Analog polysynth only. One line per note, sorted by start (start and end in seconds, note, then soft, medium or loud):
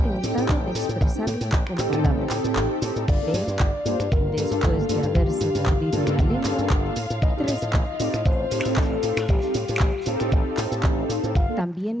0.22 0.72 C4 medium
0.22 0.72 D#4 medium
0.22 0.72 G4 medium
0.22 0.72 A4 medium
0.74 0.87 C4 medium
0.74 0.87 D#4 medium
0.74 0.87 G4 medium
0.74 0.87 A4 medium
1.14 1.25 C4 medium
1.14 1.25 D#4 medium
1.14 1.25 G4 medium
1.14 1.26 A4 medium
1.78 3.06 C4 medium
1.78 3.06 D#4 medium
1.78 3.07 G4 medium
1.78 3.07 A4 loud
3.22 3.32 A#3 loud
3.22 3.32 D4 medium
3.22 3.32 F4 medium
3.22 3.33 A4 loud
3.85 3.98 A#3 medium
3.85 3.98 D4 medium
3.85 3.98 F4 medium
3.85 3.98 C5 loud
4.37 4.86 A#3 medium
4.37 4.86 D4 medium
4.37 4.86 F4 medium
4.37 4.86 A4 medium
4.89 5.01 A#3 medium
4.89 5.01 D4 medium
4.89 5.01 F4 medium
4.89 5.02 A4 medium
5.28 5.39 A#3 medium
5.28 5.39 D4 medium
5.28 5.39 F4 medium
5.28 5.39 A4 medium
5.91 6.94 A#3 medium
5.91 6.94 D4 medium
5.91 6.95 F4 medium
5.91 6.95 A4 loud
7.36 7.46 C4 medium
7.36 7.46 D#4 medium
7.36 7.46 G4 medium
7.36 7.46 A4 loud
7.99 8.12 C4 medium
7.99 8.12 D#4 medium
7.99 8.12 G4 medium
7.99 8.12 D5 loud
8.51 9.00 C4 medium
8.51 9.00 D#4 medium
8.51 9.00 G4 medium
8.51 9.00 A4 medium
9.03 9.15 C4 medium
9.03 9.15 D#4 medium
9.03 9.15 G4 medium
9.03 9.15 A4 medium
9.43 9.53 C4 medium
9.43 9.53 D#4 medium
9.43 9.53 G4 medium
9.43 9.53 A4 medium
10.05 11.34 C4 medium
10.05 11.34 D#4 medium
10.05 11.34 G4 medium
10.05 11.35 A4 loud
11.49 11.59 A#3 loud
11.49 11.59 D4 medium
11.49 11.60 F4 medium
11.49 11.60 A4 loud